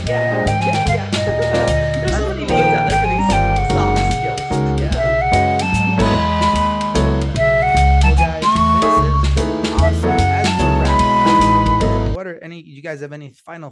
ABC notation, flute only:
X:1
M:3/4
L:1/8
Q:"Swing" 1/4=148
K:Eb
V:1 name="Flute"
e2 (3g a g f e- | e4- e z | g2 (3g a b g _g- | _g4- g z |
[K:Bmix] e f2 a2 b- | b4- b z | e f2 a g c'- | c'3 z3 |
e f2 a2 b- | b4- b z |]